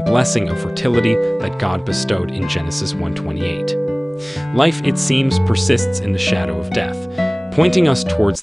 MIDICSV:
0, 0, Header, 1, 2, 480
1, 0, Start_track
1, 0, Tempo, 888889
1, 751, Tempo, 1039861
1, 1231, Tempo, 956938
1, 1232, Time_signature, 3, 2, 24, 8
1, 3151, Tempo, 903614
1, 4265, End_track
2, 0, Start_track
2, 0, Title_t, "Nylon-string guitar"
2, 0, Program_c, 0, 24
2, 0, Note_on_c, 0, 52, 58
2, 33, Note_on_c, 0, 74, 71
2, 36, Note_on_c, 0, 55, 39
2, 260, Note_off_c, 0, 74, 0
2, 270, Note_on_c, 0, 72, 63
2, 271, Note_on_c, 0, 67, 45
2, 497, Note_off_c, 0, 72, 0
2, 505, Note_on_c, 0, 62, 39
2, 506, Note_on_c, 0, 71, 66
2, 729, Note_off_c, 0, 52, 0
2, 742, Note_off_c, 0, 71, 0
2, 752, Note_off_c, 0, 62, 0
2, 752, Note_off_c, 0, 67, 0
2, 754, Note_off_c, 0, 55, 0
2, 754, Note_on_c, 0, 69, 60
2, 756, Note_on_c, 0, 48, 50
2, 977, Note_off_c, 0, 69, 0
2, 984, Note_on_c, 0, 67, 58
2, 986, Note_on_c, 0, 55, 36
2, 988, Note_on_c, 0, 64, 40
2, 1213, Note_off_c, 0, 55, 0
2, 1214, Note_off_c, 0, 64, 0
2, 1219, Note_off_c, 0, 48, 0
2, 1221, Note_off_c, 0, 67, 0
2, 1226, Note_on_c, 0, 72, 63
2, 1229, Note_on_c, 0, 50, 47
2, 1481, Note_on_c, 0, 55, 35
2, 1695, Note_off_c, 0, 72, 0
2, 1717, Note_on_c, 0, 67, 37
2, 1719, Note_on_c, 0, 71, 46
2, 1955, Note_off_c, 0, 55, 0
2, 1957, Note_on_c, 0, 62, 35
2, 2176, Note_off_c, 0, 50, 0
2, 2178, Note_off_c, 0, 71, 0
2, 2196, Note_off_c, 0, 62, 0
2, 2197, Note_off_c, 0, 67, 0
2, 2197, Note_on_c, 0, 50, 47
2, 2437, Note_on_c, 0, 54, 32
2, 2439, Note_on_c, 0, 62, 38
2, 2659, Note_off_c, 0, 54, 0
2, 2659, Note_off_c, 0, 62, 0
2, 2664, Note_off_c, 0, 50, 0
2, 2676, Note_on_c, 0, 42, 47
2, 2676, Note_on_c, 0, 69, 60
2, 2906, Note_off_c, 0, 69, 0
2, 2915, Note_on_c, 0, 71, 62
2, 2920, Note_on_c, 0, 59, 39
2, 3141, Note_off_c, 0, 71, 0
2, 3155, Note_on_c, 0, 54, 37
2, 3157, Note_on_c, 0, 75, 61
2, 3387, Note_off_c, 0, 75, 0
2, 3391, Note_off_c, 0, 59, 0
2, 3394, Note_on_c, 0, 78, 63
2, 3398, Note_on_c, 0, 59, 35
2, 3622, Note_off_c, 0, 78, 0
2, 3633, Note_off_c, 0, 54, 0
2, 3638, Note_on_c, 0, 54, 39
2, 3641, Note_on_c, 0, 76, 64
2, 3862, Note_off_c, 0, 76, 0
2, 3865, Note_off_c, 0, 59, 0
2, 3870, Note_on_c, 0, 75, 64
2, 3871, Note_on_c, 0, 59, 39
2, 4087, Note_off_c, 0, 42, 0
2, 4101, Note_off_c, 0, 75, 0
2, 4106, Note_off_c, 0, 59, 0
2, 4108, Note_on_c, 0, 74, 66
2, 4112, Note_on_c, 0, 40, 51
2, 4113, Note_off_c, 0, 54, 0
2, 4265, Note_off_c, 0, 40, 0
2, 4265, Note_off_c, 0, 74, 0
2, 4265, End_track
0, 0, End_of_file